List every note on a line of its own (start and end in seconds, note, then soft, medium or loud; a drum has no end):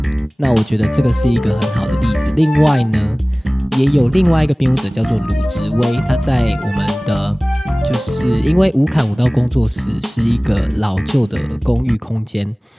0.04 0.24 D2 loud
0.04 kick medium
0.04 closed hi-hat medium
0.04 muted conga soft
0.18 closed hi-hat medium
0.30 closed hi-hat medium
0.44 0.54 D2 loud
0.44 closed hi-hat soft
0.44 high conga medium
0.56 snare loud
0.56 clap medium
0.56 closed hi-hat medium
0.56 muted conga soft
0.70 closed hi-hat soft
0.70 muted conga soft
0.70 high conga medium
0.82 1.03 D2 medium
0.82 0.97 D5 medium
0.82 closed hi-hat medium
0.82 low conga medium
0.97 1.24 C5 medium
0.97 closed hi-hat medium
1.09 kick loud
1.09 closed hi-hat medium
1.09 muted conga soft
1.22 1.29 G4 medium
1.22 closed hi-hat medium
1.22 muted conga soft
1.34 1.55 C2 medium
1.34 1.50 A4 medium
1.34 closed hi-hat medium
1.34 high conga medium
1.50 1.62 C5 medium
1.50 closed hi-hat soft
1.61 1.86 D5 medium
1.61 snare loud
1.61 clap medium
1.61 closed hi-hat medium
1.61 muted conga soft
1.75 1.85 C2 medium
1.75 closed hi-hat medium
1.75 muted conga soft
1.75 high conga medium
1.87 1.99 C2 medium
1.87 2.15 C5 medium
1.87 kick loud
1.87 closed hi-hat medium
1.87 high conga medium
1.87 low conga medium
2.01 2.11 C#2 medium
2.01 kick medium
2.01 closed hi-hat soft
2.01 low conga medium
2.14 2.34 D2 loud
2.14 2.26 D5 loud
2.14 kick loud
2.14 closed hi-hat medium
2.14 muted conga soft
2.28 closed hi-hat medium
2.28 muted conga soft
2.41 2.68 A5 loud
2.41 closed hi-hat medium
2.54 2.64 D2 medium
2.54 closed hi-hat soft
2.54 high conga medium
2.67 2.79 G5 medium
2.67 snare loud
2.67 clap medium
2.67 closed hi-hat medium
2.67 muted conga soft
2.81 closed hi-hat medium
2.81 muted conga soft
2.81 high conga medium
2.93 3.13 D2 medium
2.93 closed hi-hat medium
2.93 low conga medium
3.07 closed hi-hat medium
3.19 kick loud
3.19 closed hi-hat medium
3.19 muted conga soft
3.33 closed hi-hat medium
3.33 muted conga soft
3.45 3.66 C2 loud
3.45 kick medium
3.45 closed hi-hat medium
3.45 high conga medium
3.60 closed hi-hat soft
3.72 snare loud
3.72 clap loud
3.72 closed hi-hat medium
3.86 3.96 C2 medium
3.86 closed hi-hat medium
3.86 high conga medium
3.98 4.09 G#1 medium
3.98 closed hi-hat medium
3.98 high conga medium
3.98 low conga medium
4.12 4.22 A1 medium
4.12 kick medium
4.12 closed hi-hat medium
4.12 low conga medium
4.25 4.45 A#1 loud
4.25 kick medium
4.25 closed hi-hat medium
4.39 closed hi-hat medium
4.51 closed hi-hat medium
4.65 4.74 A#1 loud
4.65 closed hi-hat soft
4.65 high conga medium
4.77 snare loud
4.77 clap medium
4.77 closed hi-hat medium
4.77 muted conga soft
4.91 closed hi-hat soft
4.91 muted conga soft
4.91 high conga medium
5.03 5.24 A#1 medium
5.03 5.10 F5 medium
5.03 closed hi-hat medium
5.03 low conga medium
5.18 5.45 D#5 medium
5.18 closed hi-hat medium
5.29 kick loud
5.29 closed hi-hat medium
5.29 muted conga soft
5.43 5.57 C5 medium
5.43 closed hi-hat medium
5.43 muted conga soft
5.55 5.76 G#1 medium
5.55 5.63 D5 medium
5.55 closed hi-hat medium
5.55 high conga medium
5.70 5.83 D#5 medium
5.70 closed hi-hat soft
5.82 6.10 F5 medium
5.82 snare loud
5.82 clap medium
5.82 closed hi-hat medium
5.82 muted conga soft
5.96 6.06 G#1 medium
5.96 closed hi-hat medium
5.96 muted conga soft
5.96 high conga medium
6.09 6.20 F1 medium
6.09 6.21 D#5 medium
6.09 kick loud
6.09 closed hi-hat medium
6.09 high conga medium
6.09 low conga medium
6.23 6.32 F#1 medium
6.23 kick medium
6.23 closed hi-hat medium
6.23 low conga medium
6.35 6.55 G1 loud
6.35 6.63 F5 loud
6.35 kick loud
6.35 closed hi-hat medium
6.35 muted conga soft
6.48 closed hi-hat medium
6.48 muted conga soft
6.62 6.86 A5 loud
6.62 closed hi-hat medium
6.75 6.85 G1 loud
6.75 closed hi-hat soft
6.75 high conga medium
6.88 7.13 D5 medium
6.88 snare loud
6.88 clap medium
6.88 closed hi-hat medium
6.88 muted conga soft
7.02 closed hi-hat medium
7.02 high conga medium
7.13 7.34 G1 medium
7.13 closed hi-hat medium
7.13 low conga medium
7.28 closed hi-hat medium
7.41 7.68 G5 loud
7.41 kick loud
7.41 closed hi-hat medium
7.55 closed hi-hat medium
7.65 7.87 F1 medium
7.65 7.81 F5 loud
7.65 kick medium
7.65 closed hi-hat medium
7.65 high conga medium
7.81 7.94 D5 medium
7.81 closed hi-hat soft
7.93 8.00 C5 medium
7.93 snare loud
7.93 clap medium
7.93 closed hi-hat medium
7.93 muted conga soft
8.07 8.17 F1 medium
8.07 8.43 A4 medium
8.07 closed hi-hat medium
8.07 muted conga soft
8.07 high conga medium
8.19 8.30 C2 loud
8.19 closed hi-hat medium
8.19 high conga medium
8.19 low conga medium
8.33 8.43 C#2 medium
8.33 kick medium
8.33 closed hi-hat medium
8.33 low conga medium
8.46 8.66 D2 loud
8.46 kick medium
8.46 closed hi-hat medium
8.59 closed hi-hat medium
8.59 muted conga soft
8.72 closed hi-hat medium
8.86 8.96 D2 loud
8.86 closed hi-hat soft
8.98 snare loud
8.98 clap medium
8.98 closed hi-hat medium
8.98 muted conga soft
9.12 closed hi-hat soft
9.12 muted conga soft
9.12 high conga medium
9.24 9.45 D2 medium
9.24 closed hi-hat medium
9.24 low conga medium
9.39 closed hi-hat soft
9.51 kick loud
9.51 closed hi-hat medium
9.51 muted conga soft
9.65 closed hi-hat medium
9.76 9.98 C2 medium
9.76 closed hi-hat medium
9.76 high conga medium
9.91 closed hi-hat soft
10.03 snare loud
10.03 clap medium
10.03 closed hi-hat medium
10.03 muted conga soft
10.17 10.27 C2 medium
10.17 closed hi-hat soft
10.17 muted conga soft
10.17 high conga medium
10.30 10.41 C2 medium
10.30 kick loud
10.30 closed hi-hat medium
10.30 high conga medium
10.30 low conga medium
10.44 10.53 C#2 medium
10.44 kick medium
10.44 closed hi-hat soft
10.56 10.76 D2 loud
10.56 kick loud
10.56 closed hi-hat medium
10.70 closed hi-hat medium
10.83 closed hi-hat medium
10.97 11.06 D2 medium
10.97 closed hi-hat soft
11.09 snare loud
11.09 clap medium
11.09 closed hi-hat medium
11.09 muted conga soft
11.23 closed hi-hat soft
11.23 muted conga soft
11.23 high conga medium
11.35 11.55 D2 medium
11.35 closed hi-hat medium
11.35 low conga medium
11.49 closed hi-hat soft
11.61 kick loud
11.61 closed hi-hat medium
11.61 muted conga soft
11.75 closed hi-hat medium
11.75 muted conga soft
11.87 11.95 C2 medium
11.87 kick medium
11.87 closed hi-hat medium
11.87 high conga medium